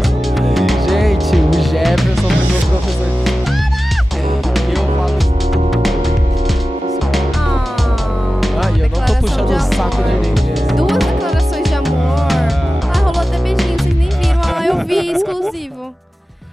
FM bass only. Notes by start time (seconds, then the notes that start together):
0.04 B1
0.37 B1
0.56 F#2
1.85 B1
1.98 B1
2.18 G#1
2.30 B1
3.47 C#2
5.20 D#1
5.53 D#1
5.72 A#1
6.05 D#1
7.34 D#1
8.63 G#1
10.36 B1
10.69 B1
10.89 F#2
11.85 D#2
12.30 D#2
13.79 C#2
14.23 C2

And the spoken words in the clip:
Jefferson. Olha aí. Gente, o Jefferson foi meu professor de história. E eu falo isso pra todo mundo porque ele foi meu melhor professor. Ah, Ah, e eu não tô puxando o saco de ninguém. Duas Ah, declarações de amor. Ah. Ah, rolou até beijinho, vocês nem viram. Ah, eu vi, exclusivo.